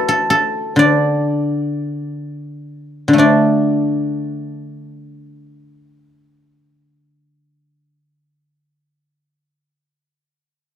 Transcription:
Already playing: E3 E4 F#4 B4 D5
0.09 A4
0.30 A4
0.76 D3 D5
3.08 D3
3.13 A3
3.18 D4 D5

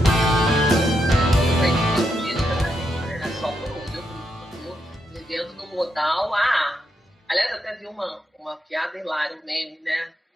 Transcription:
0.05 A1 A2 G5, kick, open hi-hat
0.48 D2 D3 G#5
0.68 E1 E2 G5, snare, open hi-hat
1.10 E1 E2 E5, kick
1.33 D5, kick, open hi-hat
1.74 A1 A2 D5
1.96 E5, muted distorted electric guitar stroke, muted picked electric bass stroke, snare, open hi-hat
2.37 E1 E2 D5, kick
2.52 snare
2.58 E1 E2 B4, kick, open hi-hat
3.01 E1 E2 B4
3.22 G1 G2 C5, snare, open hi-hat
3.65 D5, kick
3.86 A1 A2, kick, open hi-hat
4.50 E1 E2, snare, open hi-hat
4.93 E1 E2 E5, kick
5.07 snare
5.16 D2 D3 C5, kick, open hi-hat
5.58 G2 G3 A4
5.79 A1 A2 C#5, snare, open hi-hat
6.22 D2 D3 C5, kick
6.44 B4, kick, snare
6.66 snare
6.86 G1 G2
6.97 high tom
7.06 A1 A2, mid tom
7.49 E1 E2, floor tom
7.60 floor tom

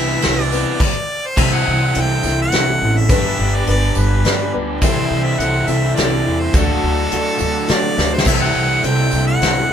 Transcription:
Already playing: C2 C3 E3 G3 B3 E4 B4 E5
0.22 C2 E3 G3 C4 E4 B4, snare, ride
0.42 D5
0.51 G3 B3 C4 E4 B4, tambourine
0.80 D5, kick, crash
1.27 C5
1.37 C2 C3 E3 G3 C4 E4 G4 A4 C5 E5 C6, kick, crash, tambourine
1.54 F#5
1.67 C2
1.95 C2 G3 C4 E4 A4 C5, closed hi-hat
2.00 G5
2.10 tambourine
2.23 C2 G3 C4 E4 A4, tambourine
2.42 F#5
2.52 C2 G3 C4 E4 A4 C5, snare, closed hi-hat, tambourine
2.66 tambourine
2.81 A1 G3 C4 E4 A4
2.98 E5
3.09 G1 G2 D3 G3 B3 D4 G4 B4 D5 B5, kick, closed hi-hat, tambourine
3.15 G4
3.39 G1
3.55 D5
3.67 G1 G3 D4 G4 B4 D5, closed hi-hat
3.81 tambourine
3.95 G1 B4, tambourine
4.24 G2 G3 D4 G4 B4 D5, snare, closed hi-hat, tambourine
4.39 tambourine
4.54 D2 D4 G4 B4
4.81 C2 C3 E3 G3 C4 E4 G4 A4 C5 E5 C6, kick, closed hi-hat, tambourine
4.96 tambourine
5.10 C2
5.24 E5
5.39 C2 G3 C4 E4 A4 C5 F#5, closed hi-hat
5.54 tambourine
5.67 C2 G3 C4 E4 A4 E5, tambourine
5.95 C2 G3 C4 E4 A4 C5 D5, snare, closed hi-hat, tambourine
6.11 tambourine
6.25 E2 G3 C4 E4 A4
6.40 C5
6.54 D2 D3 F#3 A3 D4 F#4 A4 D5 F#5 D6, kick, closed hi-hat, tambourine
6.84 D2
6.97 tambourine
7.12 D2 A3 D4 F#4 A4 D5, closed hi-hat
7.26 tambourine
7.39 D2 D4 F#4 A4, tambourine
7.68 D3 A3 D4 F#4 A4 D5, snare, closed hi-hat, tambourine
7.82 tambourine
7.97 D2 D4 F#4 A4, snare, tambourine
8.14 C5
8.18 snare
8.25 C2 C3 E3 G3 C4 E4 A4 C5 E5 C6, kick, closed hi-hat, crash, tambourine
8.30 G4
8.42 F#5
8.55 C2
8.83 C2 G3 C4 E4 A4 C5 G5, closed hi-hat
8.98 tambourine
9.11 C2 G3 C4 E4 A4, tambourine
9.27 F#5
9.41 C2 G3 C4 E4 A4 C5, snare, closed hi-hat, tambourine
9.56 tambourine
9.69 C2

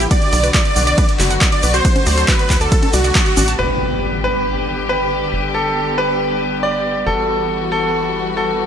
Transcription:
0.00 closed hi-hat, shaker
0.11 D3 F#3 B3 F#4 D5 F#5, kick, closed hi-hat, ride, shaker
0.22 closed hi-hat
0.33 B1 D5, open hi-hat, shaker
0.43 B4, closed hi-hat, shaker
0.54 F#4 D5, kick, clap, closed hi-hat, ride, shaker
0.65 closed hi-hat
0.76 B1 F#5, open hi-hat, shaker
0.87 D5, closed hi-hat, shaker
0.98 B4, kick, closed hi-hat, ride, shaker
1.09 closed hi-hat
1.20 F#1 F#4, clap, open hi-hat, shaker
1.30 F#5, closed hi-hat, shaker
1.41 D5, kick, clap, closed hi-hat, ride, shaker
1.52 D5, closed hi-hat
1.63 B1 B4, open hi-hat, shaker
1.74 F#4 C5, closed hi-hat, shaker
1.85 D3 A3 F#5, kick, closed hi-hat, ride, shaker
1.96 C5, closed hi-hat, high conga
2.06 D2 D5, open hi-hat, shaker
2.17 A4, closed hi-hat, shaker
2.28 F#4 B4, kick, clap, closed hi-hat, ride, shaker
2.39 closed hi-hat
2.50 D2 F#5, kick, clap, open hi-hat, shaker
2.61 A4 D5, closed hi-hat, shaker
2.72 A4, kick, closed hi-hat, ride, shaker
2.83 closed hi-hat, high conga
2.93 C2 F#4 D5, open hi-hat, shaker
3.04 D5, closed hi-hat, shaker
3.15 A5, kick, clap, closed hi-hat, ride, shaker
3.26 F#4, closed hi-hat
3.37 A1 D5, open hi-hat, high conga, shaker
3.47 A5, closed hi-hat, shaker
3.59 G1 D3 G3 B3 G4 B4, impact
4.24 B4
4.89 B4
5.33 G1
5.54 A4
5.98 B4
6.63 D5
7.07 G1 E3 F#4 A4
7.72 A4
8.37 A4

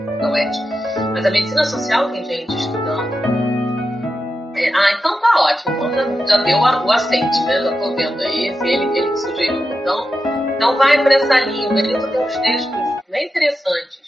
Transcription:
Already playing: A2
0.08 D5
0.19 A3 C#4 A4 E5
0.45 F#5
0.71 E5
0.84 C#5
0.96 A2 A4
1.74 B3 D4 F#4
2.48 A2 A3 C#4 F#4
2.74 A4
2.98 B4
3.12 C#5
3.24 B2 A3 B3 F#4 D#5
3.78 F#5
4.03 E3 B3 E4 E5
5.67 E3 B4
5.81 B3
5.93 G#4 C#5
6.07 B3
6.19 G#4 D#5
6.33 B3 E5
6.45 D#3 G#5
6.59 B3
6.71 A4 F#5
6.84 B3
6.96 A4 E5
7.09 B3 F#5
7.21 E3 G#5
7.34 B3
7.46 G#4 E5
7.59 B3
7.71 G#4 C#5
7.84 B3
7.97 E3 B4
8.12 E4
8.25 G#4 D#5
8.37 B3
8.48 G#4 C#5
8.60 B3 B4
8.73 C#4 G#4
8.86 E4
8.98 G#4 A4
9.12 E4
9.24 G#4 B4
9.37 E4 C#5
9.48 C4 D#5
9.60 D#4
9.71 G#4 C#5
9.86 D#4
9.98 G#4 C5
10.12 D#4 D#5
10.25 C#4 E5
10.36 C#4
10.48 G#4 C#5
10.59 C#4
10.71 G#4 A4
10.84 C#4
10.96 C#4 G#4
11.10 G#4
11.22 C#4 B4
11.34 G#4
11.45 C#4 A4
11.58 G#4
11.70 A3 C#5
11.84 E4
11.95 A4 D#5
12.07 E4
12.20 A4 E5
12.34 E4 F#5
12.46 B3 A5
12.60 D#4
12.73 F#4 G#5
12.86 D#4
12.98 F#5

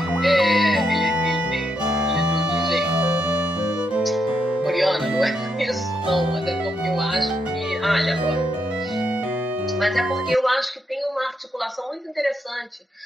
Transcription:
Already playing: D4 G#4 B4
0.00 F2 E6
0.08 F5
0.16 E6
0.38 G#2 B5
0.73 F2 A3 C4 A4 A5
0.81 G5
0.88 A5
1.08 E2
1.44 C2
1.79 D2 A3 B3 F4 D5 G5
2.14 E2
2.49 F2 F5
2.68 D5
2.84 E2 G#3 B3 E4 E5
3.02 C5
3.19 F2 D5
3.55 G#2 C5
3.76 B4
3.91 A2 A4 C5
4.27 B2
4.63 D3
4.98 C3 A3 C4 E4 E5
5.34 B2 D5
5.52 C5
5.69 G2 A5
6.02 B3 E4 G4 G5
6.06 E2 G4
6.41 F#2 F#5
6.60 E5
6.76 E2 F#5
6.96 G5
7.11 D2 F#4 A4 F#5
7.29 G5
7.46 F#2 F#5
7.63 D5
7.82 E2 E5
8.16 D#2 F#4 B4 D#5
8.35 C5
8.53 F#2 D#5
8.71 E5
8.87 A2 F#5
9.23 B2 F#4 D#5
9.58 G2
9.93 F#2 C6
10.26 E2 E4 G4 B4 B5

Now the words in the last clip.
é, ele, ele tem, ele é de origem coreana, não é por isso não, mas é porque eu acho que, ah, ele adora. Mas é porque eu acho que tem uma articulação muito interessante